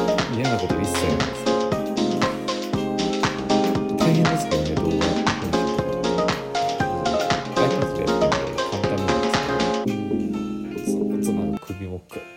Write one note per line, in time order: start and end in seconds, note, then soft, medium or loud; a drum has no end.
0.00 0.27 A#1 loud
0.00 0.67 C#4 medium
0.00 0.67 F4 medium
0.00 0.67 G#4 medium
0.00 0.68 A#4 medium
0.07 0.46 D#5 loud
0.07 closed hi-hat soft
0.07 low conga medium
0.07 shekere medium
0.18 kick loud
0.18 snare loud
0.18 clap loud
0.18 closed hi-hat medium
0.18 shekere soft
0.18 shaker medium
0.33 closed hi-hat soft
0.44 1.42 F5 loud
0.44 open hi-hat loud
0.44 shekere medium
0.44 shaker medium
0.59 closed hi-hat medium
0.59 shekere soft
0.69 1.29 F2 medium
0.69 1.43 C#4 medium
0.69 1.44 F4 medium
0.69 1.44 G#4 medium
0.69 1.44 C5 medium
0.69 kick loud
0.69 closed hi-hat medium
0.69 shekere soft
0.69 shaker medium
0.84 open hi-hat medium
0.95 clap medium
0.95 open hi-hat loud
0.95 shaker medium
0.95 shekere loud
1.09 snare soft
1.09 closed hi-hat soft
1.09 high conga medium
1.09 shekere medium
1.21 kick loud
1.21 snare loud
1.21 clap loud
1.21 closed hi-hat medium
1.21 shekere soft
1.21 shaker medium
1.35 closed hi-hat soft
1.46 1.69 C#4 medium
1.46 1.69 F4 medium
1.46 1.69 G#4 medium
1.46 1.69 C5 medium
1.46 open hi-hat loud
1.46 high conga medium
1.46 shaker medium
1.46 shekere loud
1.60 closed hi-hat medium
1.60 shekere medium
1.71 2.30 F1 loud
1.71 1.94 G#3 medium
1.71 1.94 C4 medium
1.71 1.95 D#4 medium
1.71 1.95 G4 medium
1.71 2.24 D#5 loud
1.71 kick loud
1.71 closed hi-hat medium
1.71 shekere soft
1.71 shaker medium
1.86 closed hi-hat soft
1.96 2.70 G#3 medium
1.96 2.71 C4 medium
1.96 2.71 D#4 medium
1.96 2.71 F4 medium
1.96 open hi-hat loud
1.96 high conga medium
1.96 shekere medium
1.96 shaker medium
2.11 closed hi-hat soft
2.11 low conga medium
2.11 shekere medium
2.23 2.47 C5 medium
2.23 kick medium
2.23 snare loud
2.23 clap loud
2.23 closed hi-hat medium
2.23 shaker medium
2.23 shekere soft
2.48 3.46 C5 medium
2.48 snare medium
2.48 open hi-hat loud
2.48 shaker medium
2.48 shekere medium
2.62 closed hi-hat medium
2.62 shekere medium
2.73 3.47 G#3 medium
2.73 3.47 C4 medium
2.73 3.47 D#4 medium
2.73 3.47 G4 medium
2.73 kick loud
2.73 closed hi-hat medium
2.73 shaker medium
2.73 shekere soft
2.99 3.09 A#1 medium
2.99 open hi-hat loud
2.99 shekere loud
2.99 shaker medium
3.13 closed hi-hat soft
3.13 open hi-hat medium
3.13 shekere medium
3.24 kick loud
3.24 snare loud
3.24 clap loud
3.24 closed hi-hat medium
3.24 shekere soft
3.24 shaker medium
3.38 3.46 C2 medium
3.38 closed hi-hat soft
3.49 3.60 F1 loud
3.49 3.72 G#3 medium
3.49 3.72 C4 medium
3.49 3.73 D#4 medium
3.49 3.73 G4 medium
3.49 open hi-hat loud
3.49 shaker medium
3.49 shekere medium
3.64 snare soft
3.64 closed hi-hat medium
3.64 low conga medium
3.64 shekere medium
3.75 4.34 F1 loud
3.75 3.98 G#3 medium
3.75 3.98 C4 medium
3.75 3.98 D#4 medium
3.75 3.98 G4 medium
3.75 kick loud
3.75 closed hi-hat medium
3.75 shaker medium
3.75 shekere soft
3.89 closed hi-hat soft
4.00 4.74 G#3 medium
4.00 4.74 C4 medium
4.00 4.74 D#4 medium
4.00 4.75 F4 medium
4.00 4.27 D#5 loud
4.00 open hi-hat loud
4.00 high conga medium
4.00 shaker medium
4.00 shekere medium
4.13 closed hi-hat medium
4.13 low conga medium
4.13 shekere soft
4.26 4.37 F5 loud
4.26 kick medium
4.26 snare loud
4.26 clap loud
4.26 closed hi-hat medium
4.26 shaker medium
4.40 closed hi-hat soft
4.51 4.99 C5 medium
4.51 open hi-hat loud
4.51 shaker medium
4.51 shekere medium
4.65 closed hi-hat medium
4.65 shekere soft
4.76 5.50 G#3 medium
4.76 5.50 C4 medium
4.76 5.51 D#4 medium
4.76 5.51 G4 medium
4.76 kick loud
4.76 closed hi-hat medium
4.76 shekere soft
4.76 shaker medium
4.91 open hi-hat medium
5.02 5.12 A#1 medium
5.02 clap medium
5.02 open hi-hat loud
5.02 shaker medium
5.02 shekere medium
5.16 snare medium
5.16 closed hi-hat medium
5.16 high conga medium
5.16 shekere soft
5.28 kick loud
5.28 snare loud
5.28 clap loud
5.28 closed hi-hat medium
5.28 shekere soft
5.28 shaker medium
5.42 5.50 C2 loud
5.42 closed hi-hat soft
5.53 5.63 A#1 loud
5.53 5.76 C#4 medium
5.53 5.76 F4 medium
5.53 5.76 G#4 medium
5.53 5.76 C5 medium
5.53 open hi-hat loud
5.53 high conga medium
5.53 shaker medium
5.53 shekere medium
5.67 closed hi-hat medium
5.67 shekere medium
5.78 6.37 A#1 loud
5.78 6.01 C#4 medium
5.78 6.01 F4 medium
5.78 6.01 G#4 medium
5.78 6.19 C5 medium
5.78 6.01 C5 medium
5.78 kick loud
5.78 closed hi-hat medium
5.78 shekere soft
5.78 shaker medium
5.93 closed hi-hat soft
6.03 6.77 C#4 medium
6.03 6.77 F4 medium
6.03 6.78 G#4 medium
6.03 6.78 A#4 medium
6.03 open hi-hat loud
6.03 high conga medium
6.03 shaker medium
6.03 shekere medium
6.18 6.56 D#5 medium
6.18 closed hi-hat medium
6.18 low conga medium
6.18 shekere soft
6.29 kick medium
6.29 snare loud
6.29 clap loud
6.29 closed hi-hat medium
6.29 shaker medium
6.29 shekere soft
6.55 6.81 F5 loud
6.55 snare medium
6.55 open hi-hat loud
6.55 shaker medium
6.55 shekere medium
6.69 closed hi-hat medium
6.69 shekere medium
6.80 7.53 C#4 medium
6.80 7.54 F4 medium
6.80 7.54 G#4 medium
6.80 7.54 C5 medium
6.80 6.92 G5 loud
6.80 kick loud
6.80 closed hi-hat medium
6.80 shekere soft
6.80 shaker medium
7.06 7.16 D#2 medium
7.06 7.13 F5 loud
7.06 open hi-hat loud
7.06 shaker medium
7.06 shekere medium
7.13 7.21 D#5 medium
7.20 7.54 F5 medium
7.20 closed hi-hat soft
7.20 open hi-hat medium
7.20 shekere medium
7.31 kick loud
7.31 snare loud
7.31 clap loud
7.31 shaker medium
7.31 shekere soft
7.45 7.53 F1 medium
7.45 closed hi-hat soft
7.56 7.67 A#1 loud
7.56 7.79 C#4 medium
7.56 7.79 F4 medium
7.56 7.79 G#4 medium
7.56 7.79 C5 medium
7.56 open hi-hat loud
7.56 shekere medium
7.56 shaker medium
7.71 snare soft
7.71 closed hi-hat medium
7.71 low conga medium
7.71 shekere soft
7.82 8.40 A#1 medium
7.82 8.04 C#4 medium
7.82 8.05 F4 medium
7.82 8.05 G#4 medium
7.82 8.23 C5 loud
7.82 8.05 C5 medium
7.82 kick loud
7.82 closed hi-hat medium
7.82 shekere soft
7.82 shaker medium
7.96 closed hi-hat soft
8.07 8.81 C#4 medium
8.07 8.81 F4 medium
8.07 8.81 G#4 medium
8.07 8.81 A#4 medium
8.07 open hi-hat loud
8.07 high conga medium
8.07 shekere medium
8.07 shaker medium
8.21 8.33 D#5 loud
8.21 closed hi-hat medium
8.21 low conga medium
8.21 shekere medium
8.33 8.59 C#5 loud
8.33 kick medium
8.33 snare loud
8.33 clap loud
8.33 closed hi-hat medium
8.33 shaker medium
8.33 shekere soft
8.47 closed hi-hat soft
8.58 9.56 C5 medium
8.58 open hi-hat loud
8.58 shekere medium
8.58 shaker medium
8.72 closed hi-hat medium
8.72 shekere medium
8.83 9.07 C#4 medium
8.83 9.07 F4 medium
8.83 9.07 G#4 medium
8.83 9.07 C5 medium
8.83 kick loud
8.83 snare loud
8.83 closed hi-hat medium
8.83 shekere soft
8.83 shaker medium
8.98 closed hi-hat soft
8.98 open hi-hat medium
9.09 9.19 D#2 loud
9.09 9.32 C#4 medium
9.09 9.32 F4 medium
9.09 9.32 G#4 medium
9.09 9.32 C5 loud
9.09 clap medium
9.09 open hi-hat loud
9.09 shaker medium
9.09 shekere medium
9.23 snare loud
9.23 closed hi-hat medium
9.23 high conga medium
9.23 shaker medium
9.23 shekere medium
9.34 9.45 C#4 medium
9.34 9.45 F4 medium
9.34 9.45 G#4 medium
9.34 9.45 C5 loud
9.34 kick loud
9.34 clap loud
9.34 closed hi-hat soft
9.34 closed hi-hat medium
9.34 shekere soft
9.48 9.57 F1 medium
9.48 9.82 C#4 loud
9.48 9.83 F4 medium
9.48 9.83 G#4 medium
9.48 9.83 C5 loud
9.48 closed hi-hat soft
9.48 shaker medium
9.59 9.70 A#1 loud
9.59 snare loud
9.59 open hi-hat loud
9.59 high conga medium
9.59 shekere medium
9.59 shaker medium
9.74 closed hi-hat soft
9.74 closed hi-hat medium
9.74 shekere soft
9.85 11.57 F1 medium
9.85 10.08 G#3 medium
9.85 11.57 G#3 medium
9.85 10.08 C4 medium
9.85 10.08 D#4 medium
9.85 10.08 G4 medium
9.85 11.57 F5 medium
9.85 11.57 G5 medium
9.85 11.57 D#6 medium
9.85 sub drop medium
10.10 10.84 G#3 medium
10.10 10.84 C4 medium
10.10 10.84 D#4 medium
10.10 10.85 F4 medium
10.10 cross-stick medium
10.10 high conga medium
10.25 closed hi-hat medium
10.25 low conga medium
10.36 clap loud
10.76 cross-stick medium
10.86 11.57 G#3 medium
10.86 11.57 C4 medium
10.86 11.57 D#4 medium
10.86 11.57 G4 medium
10.86 closed hi-hat medium
11.01 cross-stick medium
11.27 closed hi-hat medium
11.38 clap loud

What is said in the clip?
嫌なこと一切ないですから。大変ですけどね動画編集とかって。なんかずっ と iPad でやってんで簡単なんですけど ずっとなんか首もグ